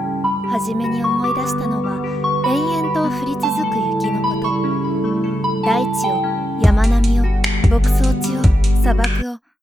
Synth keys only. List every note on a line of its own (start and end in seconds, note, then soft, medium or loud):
0.00 0.24 C#4 medium
0.00 0.24 G4 medium
0.00 0.24 A4 medium
0.24 1.44 G3 medium
0.44 1.23 G4 medium
0.84 2.04 F#4 medium
1.24 2.03 G4 medium
1.44 2.64 B3 medium
1.84 3.04 G3 medium
2.04 2.82 G4 medium
2.44 3.44 F#4 medium
2.84 3.44 G4 medium
3.04 3.44 B3 medium
3.44 4.64 A3 medium
3.64 4.43 A4 medium
4.04 5.24 G4 medium
4.44 5.22 A4 medium
4.64 5.84 C#4 medium
5.04 6.24 A3 medium
5.24 6.03 A4 medium
5.64 6.64 G4 medium
6.04 6.64 A4 medium
6.24 6.64 C#4 medium
6.64 7.84 G3 medium
6.84 7.63 G4 medium
7.24 8.44 F#4 medium
7.64 8.43 G4 medium
7.84 9.04 B3 medium
8.24 9.23 G3 medium
8.44 9.23 G4 medium
8.84 9.23 F#4 medium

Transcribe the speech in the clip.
はじめに思い出したのは延々と降り続く雪のこと。大地を、山並みを、牧草地を、砂漠を、